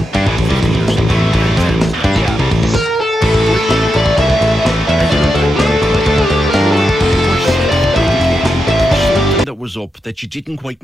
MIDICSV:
0, 0, Header, 1, 5, 480
1, 0, Start_track
1, 0, Key_signature, 0, "minor"
1, 0, Tempo, 473186
1, 1345, Time_signature, 4, 2, 24, 8
1, 9576, End_track
2, 0, Start_track
2, 0, Title_t, "Lead electric guitar"
2, 0, Program_c, 0, 29
2, 2787, Note_on_c, 0, 70, 76
2, 3034, Note_off_c, 0, 70, 0
2, 3050, Note_on_c, 0, 69, 85
2, 4023, Note_on_c, 0, 74, 102
2, 4027, Note_off_c, 0, 69, 0
2, 4244, Note_off_c, 0, 74, 0
2, 4248, Note_on_c, 0, 76, 109
2, 4685, Note_off_c, 0, 76, 0
2, 4947, Note_on_c, 0, 76, 108
2, 5174, Note_off_c, 0, 76, 0
2, 5178, Note_on_c, 0, 74, 118
2, 5406, Note_off_c, 0, 74, 0
2, 5418, Note_on_c, 0, 69, 100
2, 5484, Note_off_c, 0, 69, 0
2, 5647, Note_on_c, 0, 69, 97
2, 6357, Note_off_c, 0, 69, 0
2, 6357, Note_on_c, 0, 67, 97
2, 6588, Note_off_c, 0, 67, 0
2, 6592, Note_on_c, 0, 70, 99
2, 6807, Note_off_c, 0, 70, 0
2, 6811, Note_on_c, 0, 69, 83
2, 7558, Note_off_c, 0, 69, 0
2, 7562, Note_on_c, 0, 72, 92
2, 7797, Note_on_c, 0, 74, 94
2, 7823, Note_off_c, 0, 72, 0
2, 8054, Note_off_c, 0, 74, 0
2, 8058, Note_on_c, 0, 76, 103
2, 8509, Note_off_c, 0, 76, 0
2, 8803, Note_on_c, 0, 76, 107
2, 9043, Note_off_c, 0, 76, 0
2, 9052, Note_on_c, 0, 74, 106
2, 9282, Note_on_c, 0, 67, 110
2, 9287, Note_off_c, 0, 74, 0
2, 9522, Note_off_c, 0, 67, 0
2, 9533, Note_on_c, 0, 67, 92
2, 9576, Note_off_c, 0, 67, 0
2, 9576, End_track
3, 0, Start_track
3, 0, Title_t, "Distorted electric guitar"
3, 0, Program_c, 1, 30
3, 136, Note_on_c, 1, 55, 97
3, 140, Note_on_c, 1, 62, 111
3, 253, Note_off_c, 1, 55, 0
3, 255, Note_off_c, 1, 62, 0
3, 259, Note_on_c, 1, 45, 113
3, 265, Note_on_c, 1, 52, 112
3, 359, Note_off_c, 1, 45, 0
3, 359, Note_off_c, 1, 52, 0
3, 371, Note_on_c, 1, 45, 61
3, 371, Note_on_c, 1, 52, 76
3, 488, Note_off_c, 1, 45, 0
3, 492, Note_on_c, 1, 48, 110
3, 497, Note_off_c, 1, 52, 0
3, 501, Note_on_c, 1, 55, 103
3, 611, Note_off_c, 1, 48, 0
3, 615, Note_off_c, 1, 55, 0
3, 616, Note_on_c, 1, 45, 76
3, 619, Note_on_c, 1, 52, 74
3, 728, Note_off_c, 1, 45, 0
3, 731, Note_off_c, 1, 52, 0
3, 740, Note_on_c, 1, 45, 78
3, 743, Note_on_c, 1, 52, 71
3, 934, Note_off_c, 1, 45, 0
3, 936, Note_off_c, 1, 52, 0
3, 976, Note_on_c, 1, 45, 71
3, 981, Note_on_c, 1, 52, 91
3, 1093, Note_off_c, 1, 45, 0
3, 1100, Note_off_c, 1, 52, 0
3, 1105, Note_on_c, 1, 45, 97
3, 1112, Note_on_c, 1, 52, 114
3, 1123, Note_on_c, 1, 57, 110
3, 1324, Note_off_c, 1, 45, 0
3, 1335, Note_off_c, 1, 52, 0
3, 1336, Note_on_c, 1, 45, 99
3, 1338, Note_off_c, 1, 57, 0
3, 1347, Note_on_c, 1, 52, 107
3, 1350, Note_on_c, 1, 57, 99
3, 1574, Note_off_c, 1, 45, 0
3, 1579, Note_off_c, 1, 52, 0
3, 1580, Note_off_c, 1, 57, 0
3, 1581, Note_on_c, 1, 53, 92
3, 1591, Note_on_c, 1, 60, 119
3, 1696, Note_off_c, 1, 53, 0
3, 1701, Note_off_c, 1, 60, 0
3, 1712, Note_on_c, 1, 45, 77
3, 1714, Note_on_c, 1, 52, 71
3, 1901, Note_off_c, 1, 45, 0
3, 1902, Note_off_c, 1, 52, 0
3, 2072, Note_on_c, 1, 55, 115
3, 2080, Note_on_c, 1, 62, 123
3, 2182, Note_off_c, 1, 55, 0
3, 2186, Note_off_c, 1, 62, 0
3, 2190, Note_on_c, 1, 45, 108
3, 2202, Note_on_c, 1, 52, 105
3, 2301, Note_off_c, 1, 45, 0
3, 2307, Note_off_c, 1, 52, 0
3, 2313, Note_on_c, 1, 45, 74
3, 2320, Note_on_c, 1, 52, 66
3, 2426, Note_off_c, 1, 45, 0
3, 2430, Note_on_c, 1, 48, 99
3, 2432, Note_off_c, 1, 52, 0
3, 2436, Note_on_c, 1, 55, 108
3, 2535, Note_off_c, 1, 48, 0
3, 2538, Note_off_c, 1, 55, 0
3, 2539, Note_on_c, 1, 45, 70
3, 2542, Note_on_c, 1, 52, 72
3, 2651, Note_off_c, 1, 52, 0
3, 2655, Note_off_c, 1, 45, 0
3, 2664, Note_on_c, 1, 52, 73
3, 2667, Note_on_c, 1, 45, 72
3, 2785, Note_off_c, 1, 52, 0
3, 2787, Note_off_c, 1, 45, 0
3, 3258, Note_on_c, 1, 45, 99
3, 3262, Note_on_c, 1, 52, 84
3, 3267, Note_on_c, 1, 57, 96
3, 3729, Note_off_c, 1, 45, 0
3, 3736, Note_off_c, 1, 52, 0
3, 3741, Note_on_c, 1, 45, 89
3, 3748, Note_on_c, 1, 52, 96
3, 3751, Note_off_c, 1, 57, 0
3, 3755, Note_on_c, 1, 57, 104
3, 3966, Note_off_c, 1, 45, 0
3, 3974, Note_off_c, 1, 52, 0
3, 3978, Note_on_c, 1, 45, 89
3, 3984, Note_off_c, 1, 57, 0
3, 3986, Note_on_c, 1, 52, 88
3, 3988, Note_on_c, 1, 57, 105
3, 4200, Note_off_c, 1, 45, 0
3, 4207, Note_off_c, 1, 52, 0
3, 4212, Note_on_c, 1, 45, 91
3, 4219, Note_on_c, 1, 52, 105
3, 4222, Note_off_c, 1, 57, 0
3, 4226, Note_on_c, 1, 57, 115
3, 4693, Note_off_c, 1, 45, 0
3, 4698, Note_off_c, 1, 52, 0
3, 4705, Note_on_c, 1, 45, 87
3, 4710, Note_on_c, 1, 52, 105
3, 4715, Note_off_c, 1, 57, 0
3, 4719, Note_on_c, 1, 57, 95
3, 4923, Note_off_c, 1, 45, 0
3, 4931, Note_off_c, 1, 52, 0
3, 4935, Note_on_c, 1, 45, 106
3, 4943, Note_on_c, 1, 52, 101
3, 4944, Note_off_c, 1, 57, 0
3, 4948, Note_on_c, 1, 57, 105
3, 5167, Note_off_c, 1, 45, 0
3, 5171, Note_off_c, 1, 52, 0
3, 5174, Note_on_c, 1, 50, 100
3, 5182, Note_off_c, 1, 57, 0
3, 5182, Note_on_c, 1, 57, 95
3, 5189, Note_on_c, 1, 62, 110
3, 5653, Note_off_c, 1, 50, 0
3, 5665, Note_on_c, 1, 50, 89
3, 5666, Note_off_c, 1, 62, 0
3, 5673, Note_off_c, 1, 57, 0
3, 5677, Note_on_c, 1, 57, 105
3, 5678, Note_on_c, 1, 62, 96
3, 5891, Note_off_c, 1, 50, 0
3, 5897, Note_off_c, 1, 62, 0
3, 5900, Note_off_c, 1, 57, 0
3, 5903, Note_on_c, 1, 50, 98
3, 5905, Note_on_c, 1, 57, 104
3, 5909, Note_on_c, 1, 62, 99
3, 6130, Note_off_c, 1, 50, 0
3, 6139, Note_off_c, 1, 57, 0
3, 6142, Note_on_c, 1, 50, 92
3, 6144, Note_off_c, 1, 62, 0
3, 6152, Note_on_c, 1, 57, 91
3, 6156, Note_on_c, 1, 62, 100
3, 6619, Note_off_c, 1, 50, 0
3, 6631, Note_on_c, 1, 50, 80
3, 6632, Note_off_c, 1, 57, 0
3, 6634, Note_off_c, 1, 62, 0
3, 6644, Note_on_c, 1, 57, 100
3, 6646, Note_on_c, 1, 62, 99
3, 6856, Note_off_c, 1, 50, 0
3, 6864, Note_off_c, 1, 57, 0
3, 6868, Note_on_c, 1, 50, 101
3, 6871, Note_off_c, 1, 62, 0
3, 6876, Note_on_c, 1, 57, 117
3, 6883, Note_on_c, 1, 62, 102
3, 7094, Note_off_c, 1, 50, 0
3, 7097, Note_on_c, 1, 41, 106
3, 7098, Note_off_c, 1, 57, 0
3, 7101, Note_off_c, 1, 62, 0
3, 7104, Note_on_c, 1, 48, 111
3, 7110, Note_on_c, 1, 53, 105
3, 7582, Note_off_c, 1, 41, 0
3, 7589, Note_off_c, 1, 48, 0
3, 7594, Note_off_c, 1, 53, 0
3, 7595, Note_on_c, 1, 41, 89
3, 7601, Note_on_c, 1, 48, 99
3, 7606, Note_on_c, 1, 53, 90
3, 7822, Note_off_c, 1, 41, 0
3, 7825, Note_off_c, 1, 48, 0
3, 7834, Note_on_c, 1, 41, 94
3, 7837, Note_off_c, 1, 53, 0
3, 7837, Note_on_c, 1, 48, 99
3, 7849, Note_on_c, 1, 53, 106
3, 8060, Note_off_c, 1, 41, 0
3, 8071, Note_off_c, 1, 48, 0
3, 8072, Note_on_c, 1, 41, 113
3, 8078, Note_off_c, 1, 53, 0
3, 8084, Note_on_c, 1, 48, 100
3, 8090, Note_on_c, 1, 53, 121
3, 8543, Note_off_c, 1, 41, 0
3, 8551, Note_off_c, 1, 48, 0
3, 8552, Note_off_c, 1, 53, 0
3, 8555, Note_on_c, 1, 41, 89
3, 8563, Note_on_c, 1, 48, 91
3, 8564, Note_on_c, 1, 53, 93
3, 8783, Note_off_c, 1, 41, 0
3, 8788, Note_off_c, 1, 48, 0
3, 8796, Note_on_c, 1, 41, 94
3, 8798, Note_off_c, 1, 53, 0
3, 8800, Note_on_c, 1, 48, 92
3, 8810, Note_on_c, 1, 53, 93
3, 9018, Note_off_c, 1, 41, 0
3, 9020, Note_off_c, 1, 48, 0
3, 9025, Note_off_c, 1, 53, 0
3, 9036, Note_on_c, 1, 43, 99
3, 9047, Note_on_c, 1, 50, 102
3, 9047, Note_on_c, 1, 55, 108
3, 9499, Note_off_c, 1, 43, 0
3, 9511, Note_off_c, 1, 50, 0
3, 9511, Note_off_c, 1, 55, 0
3, 9511, Note_on_c, 1, 43, 94
3, 9523, Note_on_c, 1, 50, 92
3, 9524, Note_on_c, 1, 55, 100
3, 9576, Note_off_c, 1, 43, 0
3, 9576, Note_off_c, 1, 50, 0
3, 9576, Note_off_c, 1, 55, 0
3, 9576, End_track
4, 0, Start_track
4, 0, Title_t, "Picked electric bass"
4, 0, Program_c, 2, 34
4, 152, Note_on_c, 2, 43, 104
4, 260, Note_off_c, 2, 43, 0
4, 267, Note_on_c, 2, 33, 112
4, 378, Note_off_c, 2, 33, 0
4, 391, Note_on_c, 2, 33, 77
4, 500, Note_off_c, 2, 33, 0
4, 513, Note_on_c, 2, 36, 101
4, 621, Note_off_c, 2, 36, 0
4, 633, Note_on_c, 2, 33, 85
4, 741, Note_off_c, 2, 33, 0
4, 752, Note_on_c, 2, 33, 89
4, 972, Note_off_c, 2, 33, 0
4, 994, Note_on_c, 2, 33, 101
4, 1102, Note_off_c, 2, 33, 0
4, 1113, Note_on_c, 2, 33, 96
4, 1333, Note_off_c, 2, 33, 0
4, 1353, Note_on_c, 2, 33, 100
4, 1573, Note_off_c, 2, 33, 0
4, 1596, Note_on_c, 2, 41, 106
4, 1703, Note_off_c, 2, 41, 0
4, 1715, Note_on_c, 2, 33, 71
4, 1934, Note_off_c, 2, 33, 0
4, 2070, Note_on_c, 2, 43, 101
4, 2180, Note_off_c, 2, 43, 0
4, 2195, Note_on_c, 2, 33, 106
4, 2300, Note_off_c, 2, 33, 0
4, 2306, Note_on_c, 2, 33, 69
4, 2418, Note_off_c, 2, 33, 0
4, 2425, Note_on_c, 2, 36, 106
4, 2537, Note_off_c, 2, 36, 0
4, 2549, Note_on_c, 2, 33, 82
4, 2659, Note_off_c, 2, 33, 0
4, 2673, Note_on_c, 2, 33, 89
4, 2781, Note_off_c, 2, 33, 0
4, 3268, Note_on_c, 2, 33, 104
4, 3605, Note_off_c, 2, 33, 0
4, 3743, Note_on_c, 2, 33, 88
4, 3913, Note_off_c, 2, 33, 0
4, 4005, Note_on_c, 2, 33, 100
4, 4167, Note_off_c, 2, 33, 0
4, 4240, Note_on_c, 2, 36, 98
4, 4404, Note_off_c, 2, 36, 0
4, 4474, Note_on_c, 2, 33, 93
4, 4640, Note_off_c, 2, 33, 0
4, 4717, Note_on_c, 2, 33, 103
4, 4883, Note_off_c, 2, 33, 0
4, 4953, Note_on_c, 2, 40, 88
4, 5120, Note_off_c, 2, 40, 0
4, 5193, Note_on_c, 2, 38, 91
4, 5359, Note_off_c, 2, 38, 0
4, 5421, Note_on_c, 2, 38, 89
4, 5592, Note_off_c, 2, 38, 0
4, 5668, Note_on_c, 2, 38, 89
4, 5837, Note_off_c, 2, 38, 0
4, 5901, Note_on_c, 2, 33, 103
4, 6072, Note_off_c, 2, 33, 0
4, 6157, Note_on_c, 2, 38, 95
4, 6323, Note_off_c, 2, 38, 0
4, 6393, Note_on_c, 2, 38, 99
4, 6560, Note_off_c, 2, 38, 0
4, 6633, Note_on_c, 2, 43, 100
4, 6969, Note_off_c, 2, 43, 0
4, 7110, Note_on_c, 2, 29, 101
4, 7447, Note_off_c, 2, 29, 0
4, 7581, Note_on_c, 2, 29, 97
4, 7752, Note_off_c, 2, 29, 0
4, 7824, Note_on_c, 2, 29, 106
4, 7994, Note_off_c, 2, 29, 0
4, 8077, Note_on_c, 2, 33, 87
4, 8243, Note_off_c, 2, 33, 0
4, 8313, Note_on_c, 2, 29, 92
4, 8480, Note_off_c, 2, 29, 0
4, 8555, Note_on_c, 2, 29, 90
4, 8721, Note_off_c, 2, 29, 0
4, 8796, Note_on_c, 2, 33, 88
4, 8962, Note_off_c, 2, 33, 0
4, 9040, Note_on_c, 2, 31, 107
4, 9204, Note_off_c, 2, 31, 0
4, 9278, Note_on_c, 2, 31, 87
4, 9443, Note_off_c, 2, 31, 0
4, 9516, Note_on_c, 2, 31, 90
4, 9576, Note_off_c, 2, 31, 0
4, 9576, End_track
5, 0, Start_track
5, 0, Title_t, "Drums"
5, 145, Note_on_c, 9, 51, 87
5, 149, Note_on_c, 9, 36, 113
5, 246, Note_off_c, 9, 51, 0
5, 251, Note_off_c, 9, 36, 0
5, 270, Note_on_c, 9, 36, 92
5, 371, Note_off_c, 9, 36, 0
5, 386, Note_on_c, 9, 51, 124
5, 390, Note_on_c, 9, 36, 110
5, 488, Note_off_c, 9, 51, 0
5, 492, Note_off_c, 9, 36, 0
5, 512, Note_on_c, 9, 36, 82
5, 614, Note_off_c, 9, 36, 0
5, 636, Note_on_c, 9, 36, 93
5, 642, Note_on_c, 9, 51, 89
5, 737, Note_off_c, 9, 36, 0
5, 744, Note_off_c, 9, 51, 0
5, 759, Note_on_c, 9, 36, 90
5, 860, Note_off_c, 9, 36, 0
5, 887, Note_on_c, 9, 51, 103
5, 893, Note_on_c, 9, 38, 102
5, 988, Note_off_c, 9, 51, 0
5, 994, Note_off_c, 9, 38, 0
5, 997, Note_on_c, 9, 36, 88
5, 1098, Note_off_c, 9, 36, 0
5, 1116, Note_on_c, 9, 36, 93
5, 1118, Note_on_c, 9, 51, 79
5, 1217, Note_off_c, 9, 36, 0
5, 1220, Note_off_c, 9, 51, 0
5, 1354, Note_on_c, 9, 36, 116
5, 1354, Note_on_c, 9, 51, 117
5, 1455, Note_off_c, 9, 36, 0
5, 1456, Note_off_c, 9, 51, 0
5, 1595, Note_on_c, 9, 36, 120
5, 1603, Note_on_c, 9, 51, 80
5, 1696, Note_off_c, 9, 36, 0
5, 1704, Note_off_c, 9, 51, 0
5, 1714, Note_on_c, 9, 36, 99
5, 1816, Note_off_c, 9, 36, 0
5, 1834, Note_on_c, 9, 51, 91
5, 1841, Note_on_c, 9, 38, 95
5, 1936, Note_off_c, 9, 51, 0
5, 1942, Note_off_c, 9, 38, 0
5, 2069, Note_on_c, 9, 51, 78
5, 2072, Note_on_c, 9, 36, 114
5, 2171, Note_off_c, 9, 51, 0
5, 2173, Note_off_c, 9, 36, 0
5, 2190, Note_on_c, 9, 36, 96
5, 2292, Note_off_c, 9, 36, 0
5, 2310, Note_on_c, 9, 36, 108
5, 2311, Note_on_c, 9, 51, 105
5, 2412, Note_off_c, 9, 36, 0
5, 2412, Note_off_c, 9, 51, 0
5, 2430, Note_on_c, 9, 36, 89
5, 2531, Note_off_c, 9, 36, 0
5, 2549, Note_on_c, 9, 51, 86
5, 2550, Note_on_c, 9, 36, 102
5, 2651, Note_off_c, 9, 51, 0
5, 2652, Note_off_c, 9, 36, 0
5, 2670, Note_on_c, 9, 36, 88
5, 2771, Note_off_c, 9, 36, 0
5, 2779, Note_on_c, 9, 49, 102
5, 2786, Note_on_c, 9, 36, 103
5, 2880, Note_off_c, 9, 49, 0
5, 2888, Note_off_c, 9, 36, 0
5, 3260, Note_on_c, 9, 49, 127
5, 3268, Note_on_c, 9, 36, 127
5, 3362, Note_off_c, 9, 49, 0
5, 3369, Note_off_c, 9, 36, 0
5, 3391, Note_on_c, 9, 36, 106
5, 3492, Note_off_c, 9, 36, 0
5, 3510, Note_on_c, 9, 51, 87
5, 3612, Note_off_c, 9, 51, 0
5, 3754, Note_on_c, 9, 51, 124
5, 3760, Note_on_c, 9, 38, 110
5, 3856, Note_off_c, 9, 51, 0
5, 3862, Note_off_c, 9, 38, 0
5, 3992, Note_on_c, 9, 51, 82
5, 4094, Note_off_c, 9, 51, 0
5, 4115, Note_on_c, 9, 36, 93
5, 4217, Note_off_c, 9, 36, 0
5, 4237, Note_on_c, 9, 36, 111
5, 4242, Note_on_c, 9, 51, 117
5, 4338, Note_off_c, 9, 36, 0
5, 4343, Note_off_c, 9, 51, 0
5, 4359, Note_on_c, 9, 36, 85
5, 4460, Note_off_c, 9, 36, 0
5, 4481, Note_on_c, 9, 51, 88
5, 4583, Note_off_c, 9, 51, 0
5, 4725, Note_on_c, 9, 51, 100
5, 4731, Note_on_c, 9, 38, 119
5, 4827, Note_off_c, 9, 51, 0
5, 4833, Note_off_c, 9, 38, 0
5, 4959, Note_on_c, 9, 51, 86
5, 5060, Note_off_c, 9, 51, 0
5, 5076, Note_on_c, 9, 36, 91
5, 5177, Note_off_c, 9, 36, 0
5, 5194, Note_on_c, 9, 36, 107
5, 5196, Note_on_c, 9, 51, 115
5, 5296, Note_off_c, 9, 36, 0
5, 5297, Note_off_c, 9, 51, 0
5, 5314, Note_on_c, 9, 36, 103
5, 5415, Note_off_c, 9, 36, 0
5, 5431, Note_on_c, 9, 51, 80
5, 5533, Note_off_c, 9, 51, 0
5, 5674, Note_on_c, 9, 51, 107
5, 5680, Note_on_c, 9, 38, 114
5, 5775, Note_off_c, 9, 51, 0
5, 5781, Note_off_c, 9, 38, 0
5, 5912, Note_on_c, 9, 51, 90
5, 6013, Note_off_c, 9, 51, 0
5, 6033, Note_on_c, 9, 36, 90
5, 6134, Note_off_c, 9, 36, 0
5, 6146, Note_on_c, 9, 51, 110
5, 6151, Note_on_c, 9, 36, 111
5, 6247, Note_off_c, 9, 51, 0
5, 6253, Note_off_c, 9, 36, 0
5, 6273, Note_on_c, 9, 36, 96
5, 6374, Note_off_c, 9, 36, 0
5, 6391, Note_on_c, 9, 51, 87
5, 6492, Note_off_c, 9, 51, 0
5, 6627, Note_on_c, 9, 51, 109
5, 6633, Note_on_c, 9, 38, 102
5, 6729, Note_off_c, 9, 51, 0
5, 6735, Note_off_c, 9, 38, 0
5, 6866, Note_on_c, 9, 51, 74
5, 6968, Note_off_c, 9, 51, 0
5, 6990, Note_on_c, 9, 36, 100
5, 7091, Note_off_c, 9, 36, 0
5, 7103, Note_on_c, 9, 57, 114
5, 7108, Note_on_c, 9, 36, 120
5, 7205, Note_off_c, 9, 57, 0
5, 7210, Note_off_c, 9, 36, 0
5, 7231, Note_on_c, 9, 36, 111
5, 7332, Note_off_c, 9, 36, 0
5, 7346, Note_on_c, 9, 51, 91
5, 7447, Note_off_c, 9, 51, 0
5, 7581, Note_on_c, 9, 51, 115
5, 7587, Note_on_c, 9, 38, 113
5, 7682, Note_off_c, 9, 51, 0
5, 7688, Note_off_c, 9, 38, 0
5, 7827, Note_on_c, 9, 51, 93
5, 7929, Note_off_c, 9, 51, 0
5, 7952, Note_on_c, 9, 36, 95
5, 8053, Note_off_c, 9, 36, 0
5, 8076, Note_on_c, 9, 36, 112
5, 8078, Note_on_c, 9, 51, 120
5, 8177, Note_off_c, 9, 36, 0
5, 8180, Note_off_c, 9, 51, 0
5, 8197, Note_on_c, 9, 36, 92
5, 8298, Note_off_c, 9, 36, 0
5, 8328, Note_on_c, 9, 51, 84
5, 8429, Note_off_c, 9, 51, 0
5, 8571, Note_on_c, 9, 51, 110
5, 8577, Note_on_c, 9, 38, 112
5, 8673, Note_off_c, 9, 51, 0
5, 8679, Note_off_c, 9, 38, 0
5, 8806, Note_on_c, 9, 51, 80
5, 8908, Note_off_c, 9, 51, 0
5, 8923, Note_on_c, 9, 36, 97
5, 9024, Note_off_c, 9, 36, 0
5, 9043, Note_on_c, 9, 36, 103
5, 9050, Note_on_c, 9, 51, 127
5, 9144, Note_off_c, 9, 36, 0
5, 9151, Note_off_c, 9, 51, 0
5, 9163, Note_on_c, 9, 36, 104
5, 9264, Note_off_c, 9, 36, 0
5, 9286, Note_on_c, 9, 51, 88
5, 9387, Note_off_c, 9, 51, 0
5, 9521, Note_on_c, 9, 51, 105
5, 9527, Note_on_c, 9, 38, 116
5, 9576, Note_off_c, 9, 38, 0
5, 9576, Note_off_c, 9, 51, 0
5, 9576, End_track
0, 0, End_of_file